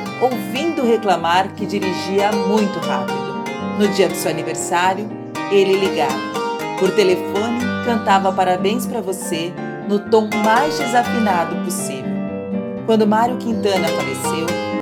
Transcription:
Already playing: nylon-string guitar G3 C4 D#4
0.06 nylon-string guitar C3, bouzouki G4
0.31 nylon-string guitar G3 C4 D#4, bouzouki F4
0.55 nylon-string guitar G#2, bouzouki G4
0.82 nylon-string guitar G#3 C4 D#4
1.08 nylon-string guitar G#3 C4 D#4
1.33 nylon-string guitar D#3
1.58 nylon-string guitar G#3 C4 D#4
1.82 nylon-string guitar G#2, bouzouki D#4 G4
2.10 nylon-string guitar G#3 C4 D#4
2.18 bouzouki F4 G4 G#4 A#4
2.32 nylon-string guitar G2, bouzouki G4 A#4
2.57 nylon-string guitar G3 A#3 D4, bouzouki G#4 C5
2.82 nylon-string guitar G3 A#3 D4, bouzouki A#4 D5
3.08 nylon-string guitar D3, bouzouki G4 A#4
3.34 nylon-string guitar D3 A#3 D4
3.46 bouzouki F4 G#4
3.59 nylon-string guitar G2
3.83 nylon-string guitar G3 A#3 D4, bouzouki D#4 G4
4.09 nylon-string guitar D#3, bouzouki C#4 F4
4.34 nylon-string guitar C#4 D#4 G4
4.59 nylon-string guitar C#4 D#4 G4
4.84 nylon-string guitar A#2
5.10 nylon-string guitar C#4 D#4 G4
5.34 nylon-string guitar D#3, bouzouki D#4 G4
5.59 nylon-string guitar C#4 D#4 G4
5.73 bouzouki F4 G#4
5.83 nylon-string guitar G#2, bouzouki D#4 A#4
6.08 nylon-string guitar G#3 C4 D#4, bouzouki G#4 C5
6.34 nylon-string guitar G#3 C4 D#4, bouzouki G4 A#4
6.59 nylon-string guitar D#3, bouzouki D#4 G#4
6.78 bouzouki G#4 C5
6.84 nylon-string guitar G#3 C4 D#4, bouzouki D#4 A#4
7.10 nylon-string guitar G#2
7.35 nylon-string guitar G#3 C4 D#4, bouzouki F4 G#4
7.60 nylon-string guitar G2, bouzouki D4 G4
7.84 nylon-string guitar G3 A#3 D4
8.09 nylon-string guitar G3 A#3 D4
8.34 nylon-string guitar D3
8.58 nylon-string guitar G3 A#3 D4
8.83 nylon-string guitar G2
9.07 nylon-string guitar G3 A#3 D4
9.33 nylon-string guitar D3
9.56 nylon-string guitar A3 D4 F#4
9.82 nylon-string guitar A3 D4 F#4
10.06 nylon-string guitar A2
10.31 nylon-string guitar A3 D4 F#4, bouzouki F4 G#4
10.44 bouzouki G#4 C5
10.55 nylon-string guitar D3, bouzouki F#4 A#4
10.79 nylon-string guitar A3 D4 F#4, bouzouki F4 G#4
11.03 nylon-string guitar G2, bouzouki D4 G4
11.29 nylon-string guitar G3 A#3 D4
11.53 nylon-string guitar G3 A#3 D4
11.77 nylon-string guitar D3
12.03 nylon-string guitar G3 A#3 D4
12.27 nylon-string guitar G2
12.51 nylon-string guitar G3 A#3 D4
12.77 nylon-string guitar C3
13.00 nylon-string guitar G3 C4 E4
13.25 nylon-string guitar G3 C4 E4
13.50 nylon-string guitar G2
13.75 nylon-string guitar G3 C4 E4, bouzouki F4 G#4
13.87 bouzouki G#4 C5
13.99 nylon-string guitar C3, bouzouki E4 G#4
14.23 nylon-string guitar G3 C4 E4, bouzouki G4 A#4
14.48 nylon-string guitar G#2, bouzouki G#4 C5
14.71 nylon-string guitar G#3 C4 D#4

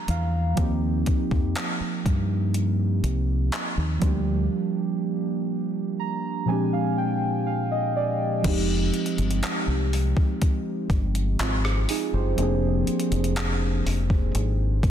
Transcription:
Already playing: synth keys A#5
0.08 fingered electric bass E2, synth keys F5, closed hi-hat
0.55 fingered electric bass D#2, synth keys F3 A#3 C4, kick, closed hi-hat
0.60 synth keys D#4 G4
1.06 kick, closed hi-hat
1.31 fingered electric bass F2, kick
1.56 clap, closed hi-hat
1.80 muted fingered electric bass stroke
2.06 fingered electric bass G2, kick, closed hi-hat
2.54 closed hi-hat
3.04 fingered electric bass C2, closed hi-hat
3.52 clap, closed hi-hat
3.77 fingered electric bass D#2
3.99 fingered electric bass D2, synth keys F3 G3 A#3, kick, closed hi-hat
4.04 synth keys D4 G4
5.99 synth keys A#5
6.45 synth keys A#2 F3 G#3 C4 G#5
6.51 synth keys D4 G4
6.73 synth keys F5
6.98 synth keys G5
7.47 synth keys F5
7.71 synth keys D#5
7.96 synth keys D5
8.42 fingered electric bass F1, synth keys F3 G#3 C4, kick, closed hi-hat, crash
8.47 synth keys D#4 G4
8.94 closed hi-hat
9.06 closed hi-hat
9.18 fingered electric bass G1, closed hi-hat
9.31 closed hi-hat
9.43 clap, closed hi-hat
9.67 fingered electric bass C2
9.93 open hi-hat
10.17 kick
10.42 kick, closed hi-hat
10.90 fingered electric bass G1, kick, closed hi-hat
11.15 closed hi-hat
11.39 fingered electric bass G#1, synth keys C4 F4, clap, closed hi-hat
11.65 cross-stick
11.89 synth keys D#4 G#4, open hi-hat
12.13 fingered electric bass F#1, synth keys G4 C5
12.35 fingered electric bass F1, synth keys F3 A#3 C4, closed hi-hat
12.40 synth keys D4 G#4
12.87 closed hi-hat
13.00 closed hi-hat
13.12 fingered electric bass F1, closed hi-hat
13.24 closed hi-hat
13.36 clap, closed hi-hat
13.86 fingered electric bass F1, open hi-hat
14.10 kick
14.35 fingered electric bass G#1, closed hi-hat
14.83 fingered electric bass A#1, kick, closed hi-hat

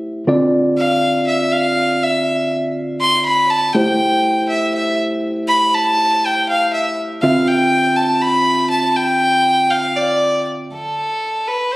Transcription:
Already playing: tine electric piano A3 E4 G4 C5
0.27 tine electric piano D3 C4 F4 D5
0.78 violin F5
1.28 violin E5
1.52 violin F5
2.03 violin E5
3.01 violin C6
3.26 violin B5
3.50 violin A5
3.75 tine electric piano A3 E4 G4 C5, violin G5
4.50 violin E5
4.75 violin E5
5.49 violin B5
5.75 violin A5
6.26 violin G5
6.50 violin F5
6.74 violin E5
7.22 tine electric piano D3 C4 F4 E5, violin F5
7.48 violin G5
7.97 violin A5
8.21 violin B5
8.71 violin A5
8.96 violin G5
9.71 violin F5
9.96 violin D5
10.74 violin A4
11.48 violin B4
11.72 violin C5

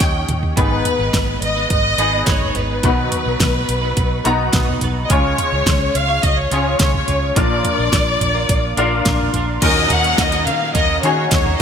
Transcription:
Already playing: grand piano A#2 C#4 D#4 G4 A#4 C#5, violin section G5
0.00 fingered electric bass D#2, kick, snare, closed hi-hat
0.29 fingered electric bass D#2, closed hi-hat, mid tom
0.43 floor tom
0.56 fingered electric bass G#1, clean electric guitar G#2 D#3 G#3 B3 D#4 B4, grand piano G#2 D#3 B3 D#4 G#4 B4, violin section B4, kick, closed hi-hat
0.85 closed hi-hat, floor tom
0.99 fingered electric bass G#1, clean electric guitar G#3 B3 D#4 B4
1.14 fingered electric bass G#1, kick, snare, closed hi-hat
1.41 fingered electric bass G#1, violin section D#5, closed hi-hat
1.55 clean electric guitar G#3 B3 D#4 B4
1.70 fingered electric bass G#1, violin section D#5, kick, closed hi-hat
1.98 fingered electric bass G#1, clean electric guitar G#3 B3 D#4 B4, grand piano B3 D#4 G#4 B4, closed hi-hat
2.26 fingered electric bass G#1, clean electric guitar G#3 B3 D#4 B4, violin section C#5, kick, snare, closed hi-hat
2.41 floor tom
2.54 fingered electric bass G#1, clean electric guitar G#3 B3 D#4 B4, violin section B4, closed hi-hat, floor tom
2.83 fingered electric bass B1, clean electric guitar B2 D#3 F#3 B3 D#4 B4, grand piano B2 F#3 B3 D#4 F#4 B4, kick, closed hi-hat
3.12 closed hi-hat, floor tom
3.25 fingered electric bass B1, clean electric guitar F#3 B3 D#4 B4
3.40 fingered electric bass B1, kick, snare, closed hi-hat
3.69 fingered electric bass B1, closed hi-hat
3.81 clean electric guitar F#3 B3 D#4 B4
3.97 fingered electric bass B1, kick, closed hi-hat
4.24 fingered electric bass B1, clean electric guitar F#3 B3 D#4 B4, grand piano B3 D#4 F#4 A#5, closed hi-hat
4.53 fingered electric bass B1, clean electric guitar F#3 B3 D#4 B4, kick, snare, closed hi-hat
4.68 floor tom
4.81 fingered electric bass B1, clean electric guitar F#3 B3 D#4 B4, closed hi-hat, floor tom
5.05 violin section D#5
5.09 fingered electric bass C#2, clean electric guitar C#3 G#3 C#4 F4 C#5, grand piano C#3 G#3 C#4 F4 G#4 C#5, violin section C#5, kick, closed hi-hat
5.38 closed hi-hat, floor tom
5.52 fingered electric bass C#2, clean electric guitar C#4 F4 C#5
5.66 fingered electric bass C#2, kick, snare, closed hi-hat
5.95 fingered electric bass C#2, violin section F5, closed hi-hat
6.08 clean electric guitar C#4 F4 C#5
6.23 fingered electric bass C#2, violin section D#5, kick, closed hi-hat
6.38 violin section C#5
6.51 fingered electric bass C#2, clean electric guitar G#3 C#4 F4 C#5, grand piano C#4 F4 G#4 C#5, closed hi-hat
6.79 fingered electric bass C#2, clean electric guitar G#3 C#4 F4 C#5, violin section C#5, kick, snare, closed hi-hat
6.94 violin section C#5, floor tom
7.07 fingered electric bass C#2, clean electric guitar G#3 C#4 F4 C#5, closed hi-hat, floor tom
7.36 fingered electric bass A#1, clean electric guitar A#2 F3 A#3 D4 F4 A#4, grand piano A#2 F3 D4 F4 A#4 D5, violin section D5, kick, closed hi-hat
7.65 closed hi-hat, floor tom
7.78 fingered electric bass A#1, clean electric guitar A#3 D4 F4 A#4
7.93 fingered electric bass A#1, kick, snare, closed hi-hat
8.21 fingered electric bass A#1, closed hi-hat, floor tom
8.34 clean electric guitar A#3 D4 F4 A#4
8.49 fingered electric bass A#1, kick, closed hi-hat
8.77 fingered electric bass A#1, clean electric guitar A#3 D4 F4 A#4, grand piano D4 F4 A#4 F5, closed hi-hat
9.05 fingered electric bass A#1, clean electric guitar A#3 D4 F4 A#4, kick, snare, closed hi-hat
9.20 floor tom
9.33 fingered electric bass A#1, clean electric guitar A#3 D4 F4 A#4, closed hi-hat, floor tom
9.61 fingered electric bass D#2, grand piano A#2 C#4 D#4 F#4 A#4, clean electric guitar A#3 C#4 F#4 A#4, violin section D#5, kick, closed hi-hat, crash, downlifter
9.89 fingered electric bass D#2, clean electric guitar A#3 C#4 F#4 A#4, violin section F#5, closed hi-hat, floor tom
10.04 closed hi-hat
10.18 fingered electric bass D#2, violin section D#5, kick, snare, closed hi-hat
10.32 clean electric guitar C#4 F#4 A#4, closed hi-hat
10.46 fingered electric bass D#3, violin section F5, closed hi-hat
10.74 fingered electric bass D#2, clean electric guitar D#3 A#3 C#4 F#4 A#4, violin section D#5, kick, closed hi-hat
11.02 fingered electric bass D#3, clean electric guitar A#3 C#4 F#4 A#4, grand piano C#4 D#4 F#4 G#4, violin section C#5, closed hi-hat
11.31 fingered electric bass D#2, violin section C#5, kick, snare, closed hi-hat
11.45 clean electric guitar C#4 F#4 A#4, floor tom

